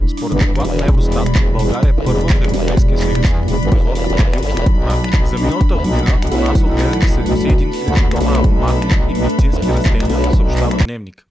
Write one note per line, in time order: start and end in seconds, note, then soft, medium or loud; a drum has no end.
0.00 4.62 G3 medium
0.00 0.16 D4 medium
0.00 10.85 D4 medium
0.00 4.62 E4 medium
0.00 4.62 D5 loud
0.00 10.85 B5 loud
0.17 0.85 D4 medium
0.17 open hi-hat loud
0.32 0.63 G1 loud
0.32 closed hi-hat medium
0.41 kick loud
0.41 clap loud
0.41 closed hi-hat medium
0.55 finger snap medium
0.55 closed hi-hat soft
0.60 closed hi-hat medium
0.65 0.87 E1 loud
0.65 open hi-hat loud
0.79 finger snap medium
0.79 closed hi-hat medium
0.88 1.34 E1 loud
0.88 kick loud
0.88 closed hi-hat medium
1.12 open hi-hat loud
1.26 finger snap medium
1.26 closed hi-hat medium
1.35 1.71 E1 loud
1.35 kick loud
1.35 clap loud
1.35 closed hi-hat medium
1.59 open hi-hat loud
1.74 closed hi-hat medium
1.83 kick loud
1.83 closed hi-hat medium
1.97 2.05 G1 loud
2.06 2.29 E1 medium
2.06 open hi-hat loud
2.21 closed hi-hat soft
2.30 2.52 E1 loud
2.30 kick loud
2.30 clap loud
2.30 closed hi-hat medium
2.44 finger snap medium
2.44 closed hi-hat soft
2.49 closed hi-hat medium
2.54 2.76 E1 loud
2.54 open hi-hat loud
2.68 finger snap medium
2.68 closed hi-hat medium
2.77 3.23 E1 loud
2.77 kick loud
2.77 closed hi-hat medium
3.01 clap medium
3.01 open hi-hat loud
3.15 finger snap medium
3.15 closed hi-hat soft
3.24 3.47 E2 loud
3.24 kick loud
3.24 clap loud
3.24 closed hi-hat medium
3.48 3.60 E1 loud
3.48 open hi-hat loud
3.63 3.70 G1 loud
3.63 closed hi-hat medium
3.72 4.08 E1 loud
3.72 kick loud
3.72 closed hi-hat medium
3.95 open hi-hat loud
4.10 4.18 E1 loud
4.10 closed hi-hat soft
4.19 4.41 E1 loud
4.19 kick loud
4.19 clap loud
4.19 closed hi-hat medium
4.33 finger snap medium
4.33 closed hi-hat soft
4.38 closed hi-hat medium
4.43 4.55 G1 loud
4.43 open hi-hat loud
4.57 4.65 E1 loud
4.57 finger snap medium
4.57 closed hi-hat medium
4.66 5.12 B1 loud
4.66 10.85 A3 medium
4.66 10.85 D4 medium
4.66 10.85 B4 medium
4.66 kick loud
4.66 closed hi-hat medium
4.89 10.85 A4 medium
4.89 open hi-hat loud
5.04 finger snap medium
5.04 closed hi-hat medium
5.13 5.49 B1 medium
5.13 kick loud
5.13 clap loud
5.13 closed hi-hat medium
5.37 5.55 D4 medium
5.37 open hi-hat loud
5.52 8.64 F#5 medium
5.52 closed hi-hat medium
5.61 kick loud
5.61 closed hi-hat medium
5.75 5.83 D2 loud
5.84 6.07 B1 loud
5.84 open hi-hat loud
5.99 closed hi-hat soft
6.08 6.30 B1 loud
6.08 kick loud
6.08 clap loud
6.08 closed hi-hat medium
6.22 finger snap medium
6.22 closed hi-hat soft
6.27 closed hi-hat medium
6.32 6.54 B1 loud
6.32 6.49 E4 medium
6.32 open hi-hat loud
6.46 finger snap medium
6.46 closed hi-hat medium
6.55 7.01 B1 loud
6.55 kick loud
6.55 closed hi-hat medium
6.70 6.84 E4 loud
6.79 clap medium
6.79 open hi-hat loud
6.93 finger snap medium
6.93 closed hi-hat medium
7.02 7.25 B1 loud
7.02 kick loud
7.02 clap loud
7.02 closed hi-hat medium
7.26 7.38 B1 loud
7.26 7.35 F#4 medium
7.26 open hi-hat loud
7.41 7.62 B1 loud
7.41 7.46 F#4 medium
7.41 closed hi-hat medium
7.50 kick loud
7.50 closed hi-hat medium
7.73 open hi-hat loud
7.88 8.19 D2 loud
7.88 closed hi-hat medium
7.97 kick loud
7.97 clap loud
7.97 closed hi-hat medium
8.11 finger snap medium
8.11 closed hi-hat soft
8.16 closed hi-hat medium
8.21 8.43 B1 loud
8.21 open hi-hat loud
8.35 finger snap medium
8.35 closed hi-hat medium
8.44 8.90 B1 loud
8.44 kick loud
8.44 closed hi-hat medium
8.49 10.85 E5 medium
8.68 open hi-hat loud
8.82 finger snap medium
8.82 closed hi-hat medium
8.91 9.27 B1 medium
8.91 kick loud
8.91 clap loud
8.91 closed hi-hat medium
9.15 open hi-hat loud
9.29 closed hi-hat medium
9.39 kick loud
9.39 closed hi-hat medium
9.53 9.61 D2 loud
9.62 9.84 B1 medium
9.62 open hi-hat loud
9.77 closed hi-hat medium
9.86 10.08 B1 loud
9.86 kick loud
9.86 clap loud
9.86 closed hi-hat medium
10.00 finger snap medium
10.00 closed hi-hat soft
10.05 closed hi-hat medium
10.10 10.32 B1 loud
10.10 open hi-hat loud
10.24 finger snap medium
10.24 closed hi-hat medium
10.33 10.79 B1 loud
10.33 kick loud
10.33 closed hi-hat medium
10.56 clap medium
10.56 open hi-hat loud
10.71 finger snap medium
10.71 closed hi-hat medium
10.80 10.85 B1 loud
10.80 kick loud
10.80 clap loud
10.80 closed hi-hat medium